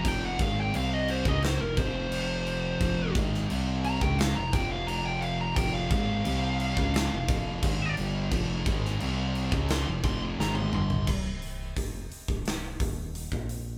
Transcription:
<<
  \new Staff \with { instrumentName = "Lead electric guitar" } { \time 4/4 \key f \dorian \tempo 4 = 87 g''16 fis''16 f''16 g''16 f''16 ees''16 c''16 ees''16 c''16 bes'16 c''4.~ | c''8 r4 bes''16 g''16 f''16 bes''16 g''16 f''16 bes''16 g''16 f''16 bes''16 | g''16 f''16 f''2. r8 | r2 c'''16 r16 c'''16 r16 bes''16 c'''16 c'''8 |
r1 | }
  \new Staff \with { instrumentName = "Distorted electric guitar" } { \clef bass \time 4/4 \key f \dorian <f, c f>8 <aes, ees aes>8 <c g c'>8. <des aes des'>8 <f, c>16 <f, c f>4. | <f, c f>8 <aes, ees aes>8 <c g c'>8. <des aes des'>8 <f, c>16 <f, c f>4. | <f, c f>8 <aes, ees aes>8 <c g c'>8. <des aes des'>8 <f, c>16 <f, c f>8 <aes, ees aes>8 <g, d g>8 | <f, c f>8 <aes, ees aes>8 <c g c'>8. <des aes des'>8 <f, c>16 <f, c f>8 <aes, ees aes>8 <g, d g>8 |
r1 | }
  \new Staff \with { instrumentName = "Distorted electric guitar" } { \clef bass \time 4/4 \key f \dorian <f, c f>8 <aes, ees aes>8 <c g c'>8. <des aes des'>8 <f, c>16 <f, c f>4. | <f, c f>8 <aes, ees aes>8 <c g c'>8. <des aes des'>8 <f, c>16 <f, c f>4. | <f, c f>8 <aes, ees aes>8 <c g c'>8. <des aes des'>8 <f, c>16 <f, c f>8 <aes, ees aes>8 <g, d g>8 | <f, c f>8 <aes, ees aes>8 <c g c'>8. <des aes des'>8 <f, c>16 <f, c f>8 <aes, ees aes>8 <g, d g>8 |
r1 | }
  \new Staff \with { instrumentName = "FM bass" } { \clef bass \time 4/4 \key f \dorian f,,8 aes,,8 c,8. des,8 f,,16 f,,4. | f,,8 aes,,8 c,8. des,8 f,,16 f,,4. | f,,8 aes,,8 c,8. des,8 f,,16 f,,8 aes,,8 g,,8 | f,,8 aes,,8 c,8. des,8 f,,16 f,,8 aes,,8 g,,8 |
c,,4 f,,8 c,,16 c,,16 c,,8 ees,,8. bes,,8. | }
  \new DrumStaff \with { instrumentName = "Drums" } \drummode { \time 4/4 <cymc bd>8 <cymc bd>8 cymc8 cymc16 bd16 <cymc sn>8 <cymc bd>8 cymc8 cymc8 | <cymc bd>8 <cymc bd>16 sn16 cymc8 cymc16 bd16 <cymc sn>8 <cymc bd>8 cymc8 cymc8 | <cymc bd>8 <cymc bd>8 cymc8 cymc16 bd16 <cymc sn>8 <cymc bd>8 <cymc bd>8 cymc8 | <cymc bd>8 <cymc bd>16 sn16 cymc8 cymc16 bd16 <cymc sn>8 <cymc bd>8 sn16 tommh16 toml16 tomfh16 |
<cymc bd>8 hho8 <hho bd>8 hho16 bd16 <hho sn>8 <hho bd>8 hho16 bd16 hho8 | }
>>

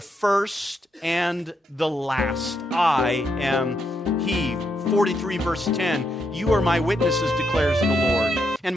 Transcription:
<<
  \new Staff \with { instrumentName = "Violin" } { \time 4/4 \key bes \major \tempo 4 = 112 r1 | r1 | r1 | r4 c''4 d''8 e''4 c''8 | }
  \new Staff \with { instrumentName = "Nylon-string guitar" } { \time 4/4 \key bes \major << { r1 | <d' g' c''>4 r8 <d' g' c''>4 <d' g' c''>4 <a ees' g'>8~ | <a ees' g'>4 <a ees' g'>4. <a ees' g'>4. | <d' a' c''>8 r8 <d' a' c''>4 r8 <aes des' ges'>4. | } \\ { r1 | bes2 f2 | f2 c2 | bes2 f4 r4 | } >> }
  \new Staff \with { instrumentName = "Upright bass" } { \clef bass \time 4/4 \key bes \major r1 | r1 | r1 | bes,,2 f,4 e,8 r8 | }
  \new DrumStaff \with { instrumentName = "Drums" } \drummode { \time 4/4 hh4 hh4 hh4 hh4 | <bd sn>8 sn8 <ss sn>8 <bd sn>8 <bd sn>8 <ss sn>8 sn8 <bd sn>8 | <bd ss sn>8 sn8 sn8 <bd sn>8 <bd ss sn>8 sn8 <ss sn>8 <bd sn>8 | <bd sn>8 sn8 <ss sn>8 <bd sn>8 <bd sn>8 <ss sn>8 sn8 <bd sn>8 | }
>>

